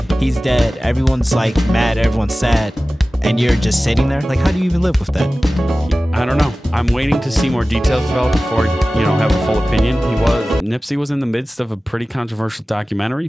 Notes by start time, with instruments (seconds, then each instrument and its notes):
0.00 muted clean electric guitar stroke
0.09 fingered electric bass B1, clean electric guitar A3 D4 F#4 C#5, kick, closed hi-hat, muted conga
0.24 muted clean electric guitar stroke
0.33 clean electric guitar A3 D4 F#4 C#5, closed hi-hat
0.47 fingered electric bass A1, clean electric guitar A3 D4 F#4 C#5, closed hi-hat
0.59 muted clean electric guitar stroke, kick, snare, high conga
0.73 muted clean electric guitar stroke
0.83 fingered electric bass D2, closed hi-hat
0.95 muted clean electric guitar stroke, closed hi-hat
1.07 kick, closed hi-hat
1.20 fingered electric bass B1, muted clean electric guitar stroke
1.31 fingered electric bass B2, clean electric guitar A3 D4 F#4 C#5, closed hi-hat, muted conga, low conga
1.44 muted clean electric guitar stroke, snare, closed hi-hat
1.55 fingered electric bass B1, muted clean electric guitar stroke, kick, snare, high conga
1.68 clean electric guitar A3 D4 F#4 C#5, high conga
1.80 fingered electric bass A1, clean electric guitar A3 D4 F#4 C#5, open hi-hat
1.93 muted clean electric guitar stroke, closed hi-hat
2.03 fingered electric bass B1, clean electric guitar A3 D4 F#4 C#5, kick, closed hi-hat, muted conga
2.17 muted clean electric guitar stroke
2.28 clean electric guitar A3 D4 F#4 C#5, closed hi-hat
2.41 fingered electric bass A1, clean electric guitar A3 D4 F#4 C#5, closed hi-hat
2.52 muted clean electric guitar stroke, kick, snare, high conga
2.66 muted clean electric guitar stroke
2.77 fingered electric bass D2, closed hi-hat, low conga
2.89 muted clean electric guitar stroke, closed hi-hat
3.01 kick, closed hi-hat
3.13 fingered electric bass B1, muted clean electric guitar stroke, closed hi-hat
3.24 fingered electric bass B2, clean electric guitar A3 D4 F#4 D5, closed hi-hat, muted conga
3.38 muted clean electric guitar stroke, snare, closed hi-hat
3.49 fingered electric bass B1, muted clean electric guitar stroke, kick, snare, high conga
3.62 muted clean electric guitar stroke, high conga
3.72 fingered electric bass C#2, open hi-hat
3.85 muted clean electric guitar stroke, closed hi-hat
3.97 clean electric guitar B3 E4 G#4 C#5, kick, closed hi-hat, muted conga
4.11 muted clean electric guitar stroke
4.20 clean electric guitar B3 E4 G#4, closed hi-hat, muted conga
4.24 clean electric guitar C#5
4.35 fingered electric bass E2, clean electric guitar B3 E4 G#4 C#5, closed hi-hat
4.46 kick, snare, high conga
4.62 muted clean electric guitar stroke
4.70 fingered electric bass C#2, closed hi-hat
4.82 muted clean electric guitar stroke, closed hi-hat
4.94 kick, closed hi-hat
5.08 fingered electric bass C#2, muted clean electric guitar stroke
5.18 fingered electric bass C#3, clean electric guitar B3 E4 G#4, closed hi-hat, muted conga, low conga
5.22 clean electric guitar C#5
5.32 muted clean electric guitar stroke, closed hi-hat
5.43 fingered electric bass C#2, muted clean electric guitar stroke, kick, snare, high conga
5.56 clean electric guitar B3 E4 G#4 C#5, high conga
5.68 fingered electric bass D2, clean electric guitar B3 E4 G#4 C#5, open hi-hat
5.80 muted clean electric guitar stroke, closed hi-hat
5.91 fingered electric bass E2, clean electric guitar B3 E4 G#4 D5, kick, closed hi-hat, muted conga
6.06 muted clean electric guitar stroke
6.16 clean electric guitar B3 E4 G#4 D5, closed hi-hat
6.29 fingered electric bass D2, clean electric guitar B3 E4 G#4 D5, closed hi-hat
6.40 muted clean electric guitar stroke, kick, snare, high conga
6.54 muted clean electric guitar stroke, closed hi-hat
6.64 fingered electric bass E2, closed hi-hat, low conga
6.77 muted clean electric guitar stroke, closed hi-hat
6.88 fingered electric bass A1, kick, closed hi-hat
7.01 fingered electric bass A1, muted clean electric guitar stroke, closed hi-hat
7.12 fingered electric bass A2, clean electric guitar A3 E4 G#4 E5, closed hi-hat, muted conga, low conga
7.25 muted clean electric guitar stroke, closed hi-hat
7.36 fingered electric bass A1, clean electric guitar A3 E4 G#4 C#5, kick, snare, high conga
7.49 muted clean electric guitar stroke, closed hi-hat, high conga
7.60 fingered electric bass C#2, muted clean electric guitar stroke, open hi-hat
7.73 clean electric guitar A3 E4 G#4 C#5, closed hi-hat
7.84 fingered electric bass D2, french horn section D3 A3 F#4 C#5, clean electric guitar C#4 F#4 A4 C#5, string section D4 C#5 F#5, kick, crash, muted conga
7.98 closed hi-hat
8.08 clean electric guitar C#4 F#4 A4 E5, closed hi-hat, muted conga
8.22 fingered electric bass C#2, clean electric guitar C#4 F#4 A4 E5, closed hi-hat
8.33 kick, snare, high conga
8.47 muted clean electric guitar stroke, closed hi-hat
8.57 fingered electric bass E2, clean electric guitar C#4 F#4 A4 C#5, open hi-hat
8.70 clean electric guitar F#4 A4 C#5, closed hi-hat
8.74 clean electric guitar C#4
8.82 muted clean electric guitar stroke, kick, closed hi-hat
8.94 fingered electric bass D2, clean electric guitar C#4 F#4 A4 C#5, closed hi-hat
9.05 fingered electric bass D3, clean electric guitar C#4 F#4 A4, closed hi-hat, muted conga
9.09 clean electric guitar E5
9.18 muted clean electric guitar stroke, closed hi-hat
9.30 fingered electric bass D2, muted clean electric guitar stroke, kick, snare, high conga
9.42 clean electric guitar C#4 F#4 A4 E5, closed hi-hat, high conga
9.54 fingered electric bass G#1, muted clean electric guitar stroke, closed hi-hat
9.66 muted clean electric guitar stroke, closed hi-hat
9.77 fingered electric bass A1, french horn section B2 A3 G#4 C#5, clean electric guitar B3 E4 G#4 C#5, string section C#4 B4 E5, kick, closed hi-hat, muted conga
9.92 closed hi-hat
10.02 clean electric guitar B3 E4 G#4 C#5, closed hi-hat, muted conga
10.15 fingered electric bass G#1, clean electric guitar B3 E4 G#4 C#5, closed hi-hat
10.27 muted clean electric guitar stroke, kick, snare, high conga
10.40 muted clean electric guitar stroke, closed hi-hat
10.50 fingered electric bass B1, clean electric guitar B3 E4 G#4 C#5, open hi-hat, low conga